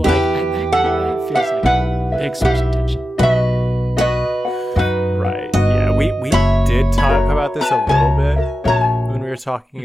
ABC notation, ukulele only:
X:1
M:4/4
L:1/8
Q:"Swing" 1/4=77
K:Em
V:1 name="Ukulele"
[EGBe]2 [EGBe] [EBe] [EGBe] [EBe] [EGBe]2 | [FB^df]2 [FBdf] [FBf] [FBdf] [FBf] [FBdf]2 | [F^ce]2 [F^Ace] [Fe] [FAce] [FAe] [FAce]2 |]